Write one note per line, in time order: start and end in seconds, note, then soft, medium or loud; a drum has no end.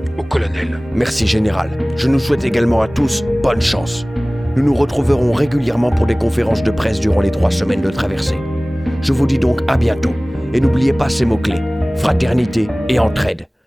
0.00 0.29 D#2 loud
0.00 1.20 D#3 medium
0.00 0.32 A#3 medium
0.00 0.90 C4 medium
0.00 1.18 C4 medium
0.00 1.18 G4 soft
0.00 0.61 G4 medium
0.00 1.18 C5 medium
0.00 3.53 D#5 medium
0.00 kick medium
0.00 closed hi-hat medium
0.32 0.89 D#2 medium
0.32 3.82 A#3 medium
0.32 kick medium
0.32 closed hi-hat soft
0.62 1.27 G4 medium
0.62 snare loud
0.62 closed hi-hat medium
0.91 1.20 D2 medium
0.91 1.27 C4 soft
0.91 closed hi-hat soft
1.20 1.77 D#2 medium
1.20 3.54 B2 medium
1.20 3.56 D#3 medium
1.20 5.88 A#4 medium
1.20 2.39 A#4 medium
1.20 5.88 G#5 medium
1.20 kick medium
1.20 closed hi-hat medium
1.50 2.08 D#4 medium
1.50 closed hi-hat soft
1.79 2.64 D#2 medium
1.79 2.40 A#3 loud
1.79 snare loud
1.79 closed hi-hat medium
2.09 3.26 D#4 medium
2.09 closed hi-hat soft
2.37 2.99 G3 medium
2.37 2.98 A#4 medium
2.37 kick medium
2.37 closed hi-hat medium
2.68 3.25 D#2 medium
2.68 kick medium
2.68 closed hi-hat soft
2.97 3.28 G#3 medium
2.97 3.88 A#4 medium
2.97 snare loud
2.97 closed hi-hat medium
3.27 3.55 G#1 medium
3.27 5.29 A#3 medium
3.27 3.56 D#4 soft
3.27 closed hi-hat soft
3.56 4.13 A#1 medium
3.56 5.92 A#2 medium
3.56 4.73 D4 medium
3.56 5.90 D4 medium
3.56 5.90 F5 medium
3.56 kick medium
3.56 closed hi-hat medium
3.85 4.44 G#3 medium
3.85 closed hi-hat soft
4.15 5.00 A#1 medium
4.15 5.03 F3 medium
4.15 snare medium
4.15 closed hi-hat medium
4.45 5.62 G#3 medium
4.45 kick medium
4.45 closed hi-hat soft
4.74 5.32 D4 medium
4.74 kick medium
4.74 closed hi-hat medium
5.04 5.65 A#1 medium
5.04 5.98 F3 medium
5.04 kick medium
5.04 closed hi-hat soft
5.33 5.98 D4 medium
5.33 snare loud
5.33 closed hi-hat medium
5.62 5.91 D2 medium
5.62 5.98 G#3 soft
5.62 closed hi-hat soft
5.91 6.48 D#2 medium
5.91 8.26 D#3 medium
5.91 10.58 G3 medium
5.91 10.59 C4 medium
5.91 13.29 D#4 medium
5.91 8.25 A#4 medium
5.91 6.53 G5 loud
5.91 kick loud
5.91 crash medium
5.91 ride medium
6.21 7.67 C4 medium
6.21 ride soft
6.51 7.35 D#2 loud
6.51 7.38 G4 medium
6.51 7.06 D#5 medium
6.51 snare loud
6.51 ride medium
6.51 tambourine medium
6.80 9.15 A#4 medium
6.80 ride soft
7.10 9.44 G3 medium
7.10 7.95 D5 medium
7.10 kick medium
7.10 ride medium
7.39 7.96 F2 medium
7.39 7.97 G4 medium
7.39 kick loud
7.39 ride soft
7.68 8.56 C4 medium
7.68 snare loud
7.68 ride medium
7.68 tambourine medium
7.98 8.26 D2 medium
7.98 8.85 G4 medium
7.98 ride soft
8.26 8.84 D#2 loud
8.26 10.63 D#3 medium
8.26 9.99 C5 loud
8.26 10.61 C5 medium
8.26 kick loud
8.26 ride medium
8.57 10.03 C4 medium
8.57 ride soft
8.86 9.71 D#2 loud
8.86 9.73 G4 medium
8.86 snare loud
8.86 ride soft
8.86 tambourine medium
9.15 10.96 A#4 medium
9.15 ride soft
9.45 10.69 G3 medium
9.45 kick medium
9.45 ride medium
9.75 10.31 D#2 medium
9.75 10.32 G4 medium
9.75 kick medium
9.75 ride soft
10.03 10.69 C4 medium
10.03 snare loud
10.03 ride medium
10.03 tambourine medium
10.33 10.62 D2 medium
10.33 10.69 G4 medium
10.33 ride soft
10.62 11.19 D#2 medium
10.62 12.98 D#3 medium
10.62 13.29 G#3 medium
10.62 13.29 B3 medium
10.62 11.53 A#4 medium
10.62 12.96 A#4 medium
10.62 kick loud
10.62 ride medium
10.92 12.38 B3 medium
10.92 ride soft
11.21 12.06 D#2 loud
11.21 12.09 D#4 medium
11.21 snare loud
11.21 ride medium
11.21 tambourine medium
11.51 13.29 A#4 medium
11.51 11.81 F5 loud
11.51 ride soft
11.80 13.29 G#3 medium
11.80 12.72 D#5 medium
11.80 kick medium
11.80 ride medium
12.10 12.66 F2 medium
12.10 12.69 D#4 medium
12.10 kick medium
12.10 ride soft
12.38 13.26 B3 medium
12.38 snare loud
12.38 ride medium
12.38 tambourine medium
12.69 12.97 D2 loud
12.69 13.29 D#4 medium
12.69 12.99 D5 medium
12.69 ride soft
12.98 13.29 D#2 loud
12.98 13.29 D#3 medium
12.98 13.29 G#4 medium
12.98 13.29 D#5 medium
12.98 kick loud
12.98 ride medium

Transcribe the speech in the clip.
au colonel. Merci, général. Je nous souhaite également à tous bonne chance. Nous nous retrouverons régulièrement pour des conférences de presse durant les trois semaines de traversée. Je vous dis donc à bientôt, et n'oubliez pas ces mots-clés, fraternité et entraide.